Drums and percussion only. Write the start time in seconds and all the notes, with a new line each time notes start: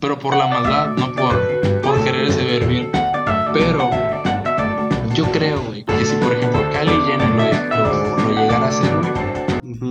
0.64 kick, closed hi-hat
0.97 snare, closed hi-hat
1.17 closed hi-hat
1.30 kick, closed hi-hat
1.63 snare, closed hi-hat
1.83 closed hi-hat
1.96 kick, closed hi-hat
2.29 snare, closed hi-hat
2.48 closed hi-hat
2.61 kick, closed hi-hat
2.94 snare, closed hi-hat
3.14 closed hi-hat
3.26 kick, closed hi-hat
3.59 snare, closed hi-hat
3.79 closed hi-hat
3.92 kick, closed hi-hat
4.25 snare, closed hi-hat
4.45 closed hi-hat
4.58 kick, closed hi-hat
4.91 snare, closed hi-hat
5.11 closed hi-hat
5.23 kick, closed hi-hat
5.56 kick, crash
5.89 kick, crash
6.09 closed hi-hat
6.22 snare, closed hi-hat
6.42 closed hi-hat
6.54 kick, closed hi-hat
6.74 kick, closed hi-hat
6.87 snare, closed hi-hat
7.20 kick, closed hi-hat
7.40 closed hi-hat
7.52 snare, closed hi-hat
7.72 closed hi-hat
7.85 kick, closed hi-hat
8.05 kick, closed hi-hat
8.18 snare, closed hi-hat
8.50 kick, closed hi-hat
8.70 closed hi-hat
8.83 snare, closed hi-hat
9.03 closed hi-hat
9.15 kick, closed hi-hat
9.35 kick, closed hi-hat
9.48 snare, closed hi-hat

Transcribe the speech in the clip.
Pero por la maldad, no por, por quererse ver bien. Pero yo creo, güey, que si por ejemplo Kylie Jenner lo, de- lo, lo llegara a hacer, güey.